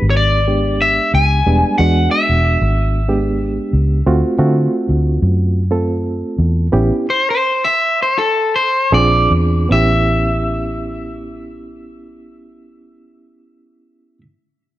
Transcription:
Already playing: reed electric piano G#3 B3 D4 G4
0.02 fingered electric bass G#1
0.10 clean electric guitar C#5
0.17 clean electric guitar D5
0.47 reed electric piano G#3 B3 D4 G4
0.82 clean electric guitar E5
1.14 fingered electric bass C#2, clean electric guitar G#5
1.46 fingered electric bass E1, reed electric piano G3 G#3 B3 D4
1.78 fingered electric bass E2, reed electric piano G#3 B3 D4 F#4, clean electric guitar F#5
2.11 clean electric guitar E5
2.29 fingered electric bass E1
2.61 fingered electric bass G#1
3.08 reed electric piano G#3 B3 D4 G4
3.73 fingered electric bass C#2
4.06 fingered electric bass D2, reed electric piano A3 C4 F4 F#4
4.39 fingered electric bass D3, reed electric piano A3 C4 F4 F#4
4.89 fingered electric bass D2
5.22 fingered electric bass F#2
5.71 reed electric piano A3 C4 F4 A4
6.28 clean electric guitar D5
6.39 fingered electric bass E2
6.72 fingered electric bass A1, reed electric piano B3 C#4 E4 G4
7.10 clean electric guitar C5
7.30 clean electric guitar C5
7.65 clean electric guitar E5
8.02 clean electric guitar C5
8.18 clean electric guitar A4
8.56 clean electric guitar C5
8.92 fingered electric bass A#1, reed electric piano C4 D4 F4 G#4, clean electric guitar D5
9.31 fingered electric bass E2
9.69 fingered electric bass A1, reed electric piano B3 C#4 E4, clean electric guitar E5
9.73 reed electric piano G4

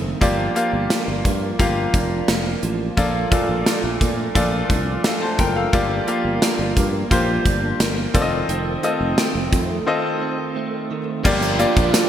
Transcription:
Already playing: fretless electric bass F#1, clean electric guitar D#3 A3 C4, grand piano C4 F4 A4 D#5
0.21 fretless electric bass G1, clean electric guitar F3 D4, grand piano A#3 F4 G4 D5, kick, closed hi-hat
0.55 grand piano A#3 F4 G4 F5, clean electric guitar A#3, closed hi-hat
0.73 fretless electric bass G1
0.90 clean electric guitar D4, snare, closed hi-hat
1.08 fretless electric bass G1
1.25 fretless electric bass G2, clean electric guitar A#3, kick, closed hi-hat
1.59 fretless electric bass G1, clean electric guitar F3, grand piano A#3 F4 G4 F5, kick, closed hi-hat
1.94 fretless electric bass F1, clean electric guitar D4, kick, closed hi-hat
2.28 fretless electric bass F1, clean electric guitar A#3, snare, closed hi-hat
2.63 fretless electric bass A1, clean electric guitar F3, closed hi-hat
2.97 fretless electric bass A#1, clean electric guitar F3 D4, grand piano A#3 F4 A4 D5, kick, closed hi-hat
3.31 grand piano A#2 F4 A4 D5, clean electric guitar A3, kick, closed hi-hat
3.49 fretless electric bass A#1
3.66 clean electric guitar D4, snare, closed hi-hat
3.84 fretless electric bass A#1
4.01 fretless electric bass A#2, clean electric guitar A3, kick, closed hi-hat
4.35 fretless electric bass A#1, grand piano A#2 F4 A4 D5, clean electric guitar F3, kick, closed hi-hat
4.70 fretless electric bass C2, clean electric guitar D4, kick, closed hi-hat
5.04 clean electric guitar A3, grand piano A4 F5, snare, closed hi-hat
5.22 grand piano C5 A5
5.39 fretless electric bass F#1, clean electric guitar F3, grand piano A#4 G5, kick, closed hi-hat
5.56 grand piano A4 F5
5.73 fretless electric bass G1, clean electric guitar F3 D4, grand piano A#3 F4 G4 D5, kick, closed hi-hat
6.07 grand piano A#3 F4 G4 F5, clean electric guitar A#3, closed hi-hat
6.25 fretless electric bass G1
6.42 clean electric guitar D4, snare, closed hi-hat
6.59 fretless electric bass G1
6.77 fretless electric bass G2, clean electric guitar A#3, kick, closed hi-hat
7.11 fretless electric bass A#1, clean electric guitar F3, grand piano A#3 F4 G4 C5, kick, closed hi-hat
7.45 fretless electric bass G1, clean electric guitar D4, kick, closed hi-hat
7.80 fretless electric bass G1, clean electric guitar A#3, snare, closed hi-hat
8.14 fretless electric bass F1, clean electric guitar D#3, grand piano C4 F4 A4 D5, kick, closed hi-hat
8.22 grand piano D#5
8.49 fretless electric bass F1, clean electric guitar D#3 C4, closed hi-hat
8.83 clean electric guitar A3, grand piano C4 F4 A4 D#5, closed hi-hat
9.01 fretless electric bass F1
9.18 clean electric guitar C4, snare, closed hi-hat
9.35 fretless electric bass F1
9.52 fretless electric bass F2, clean electric guitar A3, kick, closed hi-hat
9.86 clean electric guitar D#3, grand piano C4 F4 A4 D#5
10.21 clean electric guitar C4
10.56 clean electric guitar A3
10.91 clean electric guitar D#3
11.23 fretless electric bass G1, overdriven electric guitar G2 D3, clean electric guitar F3, grand piano A#3 F4 G4 D5, analog synth pad A#3 F4 D5 G5, kick, crash, shaker
11.29 overdriven electric guitar G3
11.42 clean electric guitar A#3, closed hi-hat, shaker
11.59 grand piano A#3 F4 G4 D5, clean electric guitar D4, closed hi-hat, shaker
11.76 fretless electric bass A#1, clean electric guitar A#3, kick, closed hi-hat, shaker
11.94 clean electric guitar D4, snare, closed hi-hat, tambourine, shaker

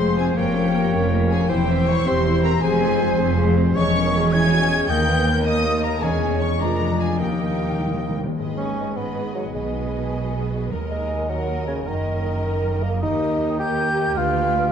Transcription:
Already playing: double bass section F1, cello section F2, harp F3 F4 G#4 C5, bassoon C4, french horn section G#4, violin section C5 C6, oboe C5, flute C6
0.00 viola section G#3 G#4, harp F5
0.17 viola section C4 F4, harp G#4, violin section G#4 G#5, flute G#5
0.36 double bass section F1, cello section F2, harp F3, viola section A#3 A#4, bassoon A#3, violin section G4 G5, french horn section C5, oboe C#5, flute G5
0.55 harp A#3, viola section C#4 G4, french horn section A#4
0.73 viola section A#3 A#4, french horn section G4
0.93 double bass section F1, cello section F2, viola section C#4 G4, french horn section A#4, harp C#5
1.11 viola section A#3 A#4, french horn section G#4, harp A#4
1.30 viola section C#4 G4, violin section G#4 G#5, french horn section A#4, flute G#5
1.49 double bass section E1, cello section E2, harp E3, bassoon C4, viola section E4 C5, violin section G4 G5, oboe C5, french horn section C5, flute G5
1.68 viola section C4 E5, harp C4
1.86 viola section E4 C5, harp G4, violin section C#5 C#6, flute C#6
2.06 double bass section E1, cello section E2, viola section C4 E5, bassoon C4, french horn section G4, oboe C5, violin section C5 C6, harp C5, flute C6
2.24 viola section E4 C5
2.43 viola section C4 E5, violin section A#4 A#5, harp C5, flute A#5
2.62 double bass section F1, cello section F2, harp F3, viola section G#3 C5, bassoon C4, french horn section G#4, violin section G#4 G#5, oboe C5, flute G#5
2.82 viola section C4 G#4, harp F4
3.00 viola section G#3 C5
3.19 double bass section F1, cello section F2, viola section C4 G#4, harp F4, french horn section C5
3.38 viola section G#3 C5, french horn section G#4, harp F5
3.56 viola section C4 G#4, french horn section G4, harp C5
3.74 double bass section E1, cello section E2, harp E3, bassoon G#3, viola section C#4 G#4, french horn section G#4, violin section C#5 C#6, oboe C#5, flute C#6
3.95 harp C#4, french horn section A#4
4.17 french horn section G#4
4.32 bassoon G#3, french horn section E4, harp G#4, oboe C#5, violin section G#5 G#6, flute G#6
4.52 french horn section F#4, harp C#5
4.70 french horn section G#4, harp G#4
4.88 double bass section D#2, cello section D#2, harp D#3, bassoon A#3, viola section A#3 A#4, french horn section A#4, oboe D#5, violin section G5 G6, flute G6
5.07 french horn section B4
5.27 french horn section A#4, harp A#4
5.45 bassoon A#3, harp D#4, violin section D#5 D#6, oboe D#5, flute D#6
5.66 harp D#5
5.83 violin section A#4 A#5, harp A#4, flute A#5
6.01 double bass section E1, cello section E2, harp E3, bassoon G#3, viola section C#4 G#4, french horn section G#4, violin section G#4 G#5, oboe C#5, flute G#5
6.23 harp C#4
6.40 harp C#4 C#5, violin section C#5 C#6, flute C#6
6.60 double bass section F1, cello section F2, harp F3, bassoon G#3, viola section D4, french horn section F4, violin section A#4 A#5, oboe D5, flute A#5
6.81 harp D4
7.00 harp D4 A#4, violin section G#4 G#5, flute G#5
7.19 double bass section D#2, cello section D#2, timpani D#3, harp D#3, bassoon A#3, viola section D#4 A#4, french horn section G4, violin section G4 G5, oboe D#5, flute G5
7.27 timpani D#3
7.40 timpani D#3, harp D#4
7.50 timpani D#3
7.57 timpani D#3, harp A#4
7.65 timpani D#3
7.72 timpani D#3
7.79 timpani D#3, harp D#4
7.87 timpani D#3
7.94 timpani D#3, harp D#5
8.02 timpani D#3
8.09 timpani D#3
8.17 timpani D#3, harp A#4
8.24 timpani D#3
8.37 double bass section G#1, harp G#2, cello section G#2, viola section G#4, violin section B4 D#5
8.48 harp B3
8.57 bassoon C#4, harp D#4, flute C#6
8.67 harp G#4
8.76 french horn section G#4 D#5, harp B4
8.86 harp D#5
8.95 bassoon B3, viola section G#4, violin section B4 D#5, harp G#5, flute B5
9.06 harp D#5
9.16 harp G#4
9.25 harp D#4
9.35 bassoon F#3, harp B3, french horn section G#4 D#5, flute F#5
9.45 harp D#3
9.54 double bass section B1, harp B2, cello section B2, bassoon G#3, viola section G#4, violin section B4 D#5, flute G#5
9.65 harp B3
9.75 harp D#4
9.85 harp G#4
9.95 french horn section G#4 D#5, harp B4
10.05 harp D#5
10.14 harp G#5
10.24 harp D#5
10.33 harp G#4
10.43 harp D#4
10.52 harp B3, french horn section G#4 D#5
10.62 harp G#3
10.70 double bass section D#2, cello section D#2, harp D#3, viola section A#4, violin section A#4 D#5
10.81 harp D#4
10.91 bassoon G#3, harp A#4, flute G#5
11.01 harp D#4
11.10 french horn section A#4 D#5, harp D#5
11.20 harp A#5
11.28 bassoon F#3, viola section A#4, violin section A#4 D#5, harp D#5, flute F#5
11.40 harp A#5
11.49 harp A#4
11.59 harp D#4
11.67 bassoon C#3, harp A#3, french horn section A#4 D#5, flute C#5
11.78 harp D#4
11.86 double bass section F#1, cello section F#2, harp F#2, bassoon D#3, viola section A#4, violin section A#4 D#5, flute D#5
11.98 harp A#3
12.07 harp D#4
12.17 harp A#4
12.25 harp D#4, french horn section A#4 D#5
12.36 harp D#5
12.46 harp A#5
12.55 harp D#5
12.65 harp A#4
12.74 harp D#4
12.83 bassoon A#3, harp A#3, french horn section A#4 D#5, flute A#5
12.94 harp F#3
13.01 cello section D#2, double bass section D#2, harp D#3, bassoon D#4, viola section G4, french horn section G4 A#4, violin section A#4 D#5, flute D#6
13.12 harp A#3
13.22 harp G4
13.32 harp A#4
13.41 harp G4
13.51 harp G5
13.58 french horn section G4 A#4, bassoon G4, viola section G4, violin section A#4 D#5, harp A#5, flute G6
13.69 harp G5
13.79 harp A#4
13.99 harp A#3
14.08 harp D#4
14.16 double bass section D2, cello section D2, harp D3, bassoon F4, viola section G4, french horn section G4 B4, violin section B4 G5, flute F6
14.27 harp D4
14.47 harp B4
14.56 harp D5
14.66 harp G5

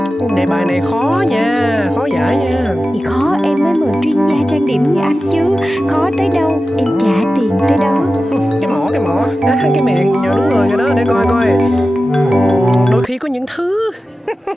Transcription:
0.11 marimba A4
0.19 bass clarinet G2
0.28 bass clarinet G2, marimba C#4
0.46 bass clarinet G3, marimba A4
0.66 marimba C#4
0.74 bass clarinet G2
0.84 marimba A4
1.01 bass clarinet A2, marimba C#4
1.19 marimba A4
1.29 bass clarinet G3
1.38 marimba D4
1.56 bass clarinet G2, marimba A4
1.74 marimba C#4
1.83 bass clarinet G2
1.93 marimba A4
2.11 bass clarinet G2, marimba B3
2.29 marimba G4
2.47 bass clarinet E2, marimba B3
2.66 marimba G4
2.74 bass clarinet G2
2.84 marimba B3
3.02 bass clarinet E2, marimba G4
3.21 marimba D4
3.29 bass clarinet G3
3.39 marimba G4
3.57 bass clarinet G3, marimba B3
3.75 marimba G4
3.85 bass clarinet G2
3.94 marimba B3
4.12 bass clarinet G3, marimba G4
4.30 marimba B3
4.39 bass clarinet G2
4.49 marimba G4
4.67 bass clarinet D3, marimba B3
4.85 marimba G4
4.94 bass clarinet G3
5.03 marimba D4
5.21 bass clarinet G2, marimba G4
5.40 marimba B3
5.49 bass clarinet G2
5.58 marimba G4
5.77 bass clarinet G2, marimba C#4
5.95 marimba A4
6.13 bass clarinet G2, marimba C#4
6.32 marimba A4
6.40 bass clarinet G2
6.50 marimba C#4
6.68 bass clarinet G2, marimba A4
6.86 marimba E4
6.95 bass clarinet G3
7.05 marimba A4
7.22 bass clarinet G3, marimba C#4
7.41 marimba A4
7.50 bass clarinet G2
7.59 bass clarinet G2, marimba C#4
7.77 bass clarinet G3, marimba A4
7.96 marimba C#4
8.05 bass clarinet G2
8.14 marimba A4
8.32 bass clarinet A2, marimba C#4
8.51 marimba A4
8.60 bass clarinet G3
8.70 marimba D4
8.87 bass clarinet G2, marimba A4
9.06 marimba C#4
9.14 bass clarinet G2
9.24 marimba A4
9.42 bass clarinet G2, marimba B3, celesta G5
9.60 bass clarinet D3, marimba G4
9.79 marimba B3
9.87 bass clarinet D3
9.97 marimba G4
10.14 marimba B3
10.24 bass clarinet G2
10.33 marimba G4
10.51 bass clarinet G2, marimba B3
10.69 marimba G4
10.87 bass clarinet G2, marimba B3
11.05 bass clarinet G2, marimba G4
11.14 bass clarinet G3
11.23 bass clarinet E2, marimba B3
11.42 bass clarinet G2, marimba G4
11.60 marimba B3
11.69 bass clarinet E2
11.78 marimba G4
11.96 marimba B3
12.05 bass clarinet D3
12.14 marimba G4
12.32 bass clarinet G2, marimba B3
12.50 marimba G4
12.59 bass clarinet B2
12.68 marimba B3
12.87 marimba G4

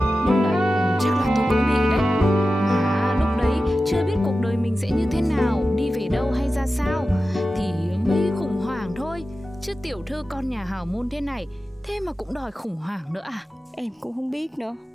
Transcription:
Already playing: nylon-string guitar F3, cor anglais D4, tine electric piano F4 G4 A4 C5, string section A4 F5 D#6
0.02 upright bass D2
0.24 upright bass G2, nylon-string guitar G3 B3 F#4 A4, tine electric piano D4 F#4, string section F#5 B5
0.28 cor anglais E4, tine electric piano A4 B4
0.52 cor anglais F#4
0.99 nylon-string guitar B3 F#4 A4, cor anglais D4
1.24 upright bass D2, nylon-string guitar D3, cor anglais C4
1.47 upright bass D2, nylon-string guitar B3 F#4 A4, cor anglais B3
1.96 upright bass G2, cor anglais A3, nylon-string guitar B3 F#4 A4
2.18 upright bass G2, nylon-string guitar G3 B3 F#4, tine electric piano D4 F#4
2.22 cor anglais G3, nylon-string guitar A4, tine electric piano A4 D5
2.69 nylon-string guitar B3 F#4 A4
3.17 upright bass D2, nylon-string guitar D3
3.42 upright bass D2, nylon-string guitar B3 F#4 A4
3.66 upright bass E2
3.91 upright bass F#2, nylon-string guitar B3 F#4 A4
4.15 upright bass G2, nylon-string guitar G3
4.89 upright bass D2, nylon-string guitar B3 F#4 A4
5.12 upright bass D2, nylon-string guitar D3
5.37 nylon-string guitar B3 F#4 A4
5.62 upright bass D2
6.10 upright bass B1, nylon-string guitar B2 A3 D4 F#4
6.83 upright bass F#2, nylon-string guitar A3 D4 F#4
7.08 upright bass F#2, nylon-string guitar F#3
7.34 nylon-string guitar A3 D4 F#4
7.56 upright bass F#2
8.05 upright bass G1, nylon-string guitar G3 B3
8.09 nylon-string guitar F#4 A4

